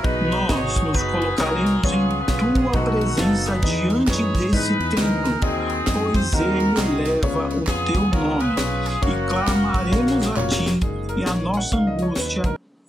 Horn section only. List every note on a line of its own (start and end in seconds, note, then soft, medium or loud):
0.04 0.90 D#4 medium
0.04 0.49 G#4 medium
0.04 0.49 B4 loud
0.50 1.36 F#4 medium
0.50 0.94 G#4 medium
0.50 0.91 C#5 loud
0.94 1.38 D#4 medium
0.94 1.80 G#4 medium
0.94 1.39 B4 loud
1.39 1.81 D#4 medium
1.39 1.81 F#4 medium
1.39 1.81 A#4 loud
1.84 2.70 B3 medium
1.84 2.19 F4 medium
1.84 2.19 G#4 medium
2.20 2.70 F4 medium
2.20 2.55 G#4 medium
2.20 2.57 B4 loud
2.56 2.74 G#4 medium
2.74 3.60 A3 medium
2.74 3.45 D#4 medium
2.74 3.19 F#4 medium
3.19 3.46 A4 medium
3.46 4.32 D#4 medium
3.46 3.91 G#4 medium
3.46 3.86 B4 medium
4.08 4.52 G#4 medium
4.08 4.50 C#5 loud
4.53 4.97 D#4 medium
4.53 5.39 G#4 medium
4.53 4.98 B4 loud
4.98 5.40 D#4 medium
4.98 5.43 A#4 loud
5.43 6.29 C4 medium
5.43 6.15 G#4 medium
6.16 6.32 C5 medium
6.33 7.19 F#4 medium
6.33 6.78 A#4 medium
6.78 7.20 C4 medium
6.78 7.14 G#4 medium
7.68 8.53 B3 medium
7.68 8.12 F4 medium
7.68 8.10 G#4 loud
8.13 8.39 F4 medium
8.13 8.40 A#4 loud
8.40 8.98 F4 medium
8.40 8.84 G#4 medium
8.40 8.85 B4 loud
8.85 9.02 G#4 loud
9.02 10.33 A#3 medium
9.02 10.33 C#4 medium
9.02 10.37 F#4 loud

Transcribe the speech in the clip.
nós nos colocaremos em tua presença diante desse templo, pois ele leva o teu nome, e clamaremos a ti, e a nossa angústia